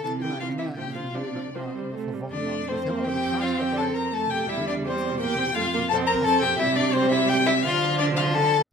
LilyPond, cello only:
\new Staff \with { instrumentName = "Cello" } { \clef bass \time 3/4 \key f \major \tempo 4 = 169 c4 c4 bes,4 | c4 c4 c4 | f,2.~ | f,2. |
e,2. | f,2. | c2. | d2. | }